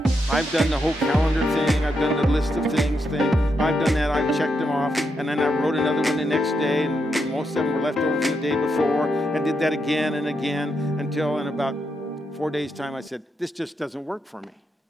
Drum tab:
CP |--x---x-|--x---x-|--x---x-|--x---x-|
SD |--o---o-|--o---o-|--o---o-|--o---o-|
BD |o-o-o-o-|o-o-o-o-|--------|--------|

CP |--------|--------|
SD |--------|--------|
BD |--------|--------|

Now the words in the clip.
I've done the whole calendar thing. I've done the list of things thing. I've done that. I've checked them off. And then I wrote another one the next day, and most of them were left over from the day before, and did that again and again until in about four days' time I said, This just doesn't work for me.